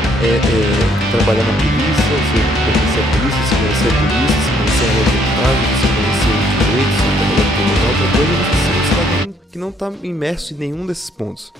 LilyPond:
<<
  \new Staff \with { instrumentName = "Overdriven electric guitar" } { \time 4/4 \key c \lydian \tempo 4 = 156 c8 c'8 e'8 g8 g,8 d'8 g8 b8 | d8 c'8 fis'8 a8 c'8 fis'8 a8 c'8 | c8 c'8 e'8 g8 d8 fis'8 a8 c'8 | <c g c' e' g'>8 <c' e' g'>8 <g c' e' g'>8 <c g c' e' g'>8 <g c' e' g'>8 <c g c' e' g'>8 <g c' e' g'>8 <c' e' g'>8 |
<g b d' g'>8 <b d' g'>8 <g b d' g'>8 <g b d' g'>8 <g b d' g'>8 <g b d' g'>8 <g b d' g'>8 <b d' g'>8 | <fis c' d' a'>8 <c' d' a'>8 <fis c' d' a'>8 <fis c' d' a'>8 <fis c' d' a'>8 <fis c' d' a'>8 <fis c' d' a'>8 <c' d' a'>8 | }
  \new Staff \with { instrumentName = "Picked electric bass" } { \clef bass \time 4/4 \key c \lydian c,8 c,8 e,8 c,8 g,,8 g,,8 g,,8 g,,8 | d,8 d,8 g,8 d,8 d,8 d,8 d,8 d,8 | c,8 c,8 e,8 c,8 d,8 d,8 d,8 b,,8 | c,8 c,8 c,4 c,8 c,8 c,8 fis,,8 |
g,,8 g,,8 g,,8 g,,8 g,,4 d,8 g,,8 | fis,,8 fis,,8 fis,,4 fis,,8 fis,,8 fis,,8 fis,,8 | }
  \new DrumStaff \with { instrumentName = "Drums" } \drummode { \time 4/4 <bd cymr>8 cymr8 <bd cymr sn>8 cymr16 sn16 <bd cymr>8 cymr8 <bd cymr sn>8 cymr8 | <bd cymr>8 cymr8 <bd cymr sn>8 cymr8 <bd cymr>8 cymr8 <bd cymr sn>8 cymr8 | <bd cymr>8 cymr8 <bd cymr sn>8 cymr16 sn16 <bd cymr>8 cymr8 <bd cymr sn>8 cymr8 | <cymc bd>16 hh16 hh16 hh16 <hh bd sn>8 hh16 <hh sn>16 <hh bd>8 hh16 hh16 <hh bd sn>16 hh16 hh8 |
<hh bd>16 hh16 hh16 hh16 <hh bd sn>16 hh16 hh16 sn16 <hh bd>16 hh16 hh16 hh16 <hh bd sn>8 hh16 <hh sn>16 | <hh bd>16 hh16 hh16 hh16 <hh bd sn>8 hh16 hh16 <hh bd>16 hh16 hh16 hh16 <hh bd sn>8 hh8 | }
>>